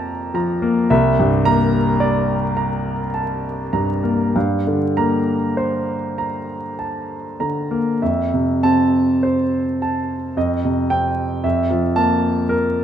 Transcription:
grand piano
Already playing: F2 A#3 D5 A5 A#5
0.34 F3 A#5
0.62 A#3
0.90 C2 E5
1.19 G2
1.45 A#3 A#5
2.00 D5
2.57 A#5
3.14 A5
3.73 G2 A#5
4.03 A#3
4.36 G2 F5
4.67 D3
4.97 A#3 A#5
5.57 C5
6.18 A#5
6.79 A5
7.40 D3 A#5
7.71 A#3
8.02 F2 E5
8.34 C3
8.63 C4 A5
9.23 C5
9.82 A5
10.37 F2 D#5
10.64 C3
10.90 C4 G5
11.44 F2 E5
11.70 F3
11.96 A#3 A5
12.49 A#4

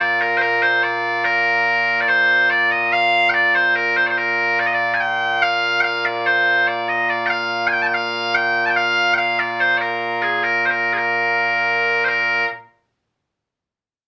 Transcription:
bagpipes
Already playing: A#2 A#3 F4
0.00 D5
0.21 A#4
0.37 C5
0.42 A#4
0.62 C5
0.83 D5
1.25 A#4
2.01 D5
2.08 C5
2.50 D5
2.71 D#5
2.93 F5
3.30 G5
3.34 D5
3.55 C5
3.76 A#4
3.97 C5
4.06 C5 D5
4.18 A#4
4.60 D5
4.66 D#5
4.74 D5
4.94 G#5
5.00 G5
5.42 F5
5.81 F5 G5
6.05 D5
6.26 C5
6.67 D5
6.89 D#5
7.09 D5
7.26 F5 G5
7.67 G#5
7.72 G5
7.82 A5
7.86 G5
7.94 F5
8.35 G5
8.66 G5 A5
8.76 F5
9.14 F5 G5
9.39 D5
9.60 C5
9.77 A#4 D5
10.22 G#4
10.43 A#4
10.66 C5
10.70 A#4
10.93 G#4
10.97 A#4
12.05 A#4 C5

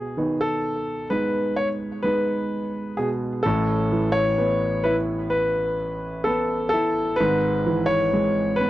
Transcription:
grand piano
Already playing: B2 G#4
0.17 D#3 B3 D#4
0.41 A4
1.10 G#3 B3 D#4 B4
1.56 C#5
2.03 G#3 B3 D#4 B4
2.97 B2 G#4
3.43 A1 A2 A4
3.92 E3
4.12 C#5
4.38 B3
4.84 E4 B4
5.30 B4
6.24 B3 A4
6.69 A4
6.74 E4
7.16 B4
7.20 G#1 G#2
7.66 E3
7.86 C#5
8.13 G#3
8.56 B4
8.61 B3

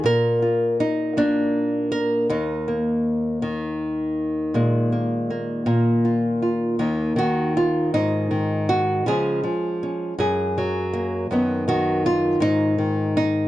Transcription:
nylon-string guitar
0.04 A#2 A#4
0.42 F4
0.80 D#4
1.17 A#3 D4
1.92 A#4
2.29 D#2 D#4
2.68 A#3
3.42 D#3
4.54 A#2 G#3 A#3
4.92 A#3
5.30 A#3
5.66 A#2 A#3
6.05 F4
6.42 F4
6.79 D#2 D#3 A#3 D#4
7.16 D#3 F#4
7.57 F4
7.94 G#2 D#4
8.31 D#3
8.69 F#4
9.06 C#3 F3 G#3 C#4 G#4
9.44 F3
9.83 C#4
10.19 F#2 G#4
10.58 F#3
10.93 A#3
11.31 F#2 D#3 B3 D#4
11.68 D#3 F#4
12.06 F4
12.40 G#2 D#4
12.78 D#3
13.17 D#4

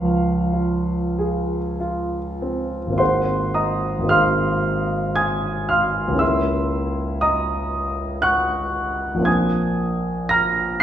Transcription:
grand piano
Already playing: C#2 F3 C#5 F5
0.53 F4
1.19 G#4
1.80 F4
2.42 C4
2.87 G#1 A#3
2.92 C4 D#4
2.98 G#4 C5 F#5 C6
3.54 D#5 A#5 D#6
3.99 G#1 A#3
4.04 C4 D#4
4.08 G#4 F5 C6 F6
5.16 G#5 D#6 G#6
5.69 F5 C6 F6
6.08 C#2 A#3
6.14 C#4 E4
6.19 G#4 E5 C6 E6
7.21 D#5 A#5 D#6
8.22 F#5 C#6 F#6
9.15 A#1 A#3
9.20 C4 D4
9.25 A#4 G#5 D#6 G#6
10.29 A#5 F6 A#6

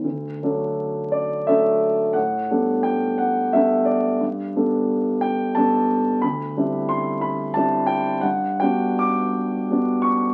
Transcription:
grand piano
0.04 D2
0.43 F#3 A3 D4 A4
1.12 D5
1.47 F#3 A3 D4 A4 E5
2.13 A2 F#5
2.51 G3 B3 D4 A4
2.83 G5
3.18 F#5
3.53 G3 B3 D4 A4 E5
3.85 D5
4.20 G2
4.56 G3 B3 D4 A4
5.21 G5
5.55 G3 B3 D4 A4 A5
6.22 D2 B5
6.57 G3 C4 D4 E4
6.89 C6
7.21 B5
7.54 G3 C4 D4 E4 A5
7.86 G5
8.21 G2 F#5
8.60 G3 B3 D4 F#4 G5
8.99 D6
9.70 G3 B3 D4 F#4
10.02 C#6

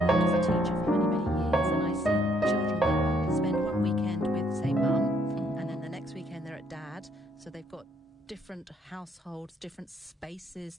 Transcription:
grand piano
0.09 F3 G#3 D#4 C#5
0.33 C5
0.48 A#1
0.87 F#3 G#3 A#3 D4
1.26 D#2
1.53 C#5
1.64 F#3 C#4 D#4
2.05 G#2 D#5
2.42 G#3 C4 F#4 D#5
2.82 D#2 D#3 C#5
3.27 F#3 C#4 D#4
3.53 C5
3.73 G#2
4.21 G#3 C4 F#4
4.63 C#3
4.71 G#3
4.77 B3 E5
4.88 E4

